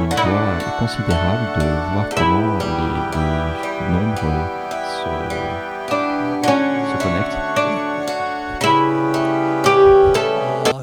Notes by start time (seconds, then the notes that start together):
Already playing: A2 E3 A3 C#4 E4
0.11 D3 A3 F#4
0.17 D4
0.60 F#4
1.11 A3
1.60 D4
2.11 E2 E3 B3 G4
2.17 E4
2.60 G3
3.12 E4
3.63 G3
4.16 B3
4.71 E4
5.30 G3
5.88 B3 D4
6.42 D3 F#4 C#5
6.48 C#4
7.00 A3
7.56 D4
8.07 F#4
8.61 C#3 G3 B3 E4
9.14 A3
9.64 C#4 G4
10.14 A3 A4
10.63 B2 A3 D4 A4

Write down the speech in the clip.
une joie considérable de voir comment les, les nombres se, How they yes. se connectent. Oui, oui, ça, c'est bien. Uh,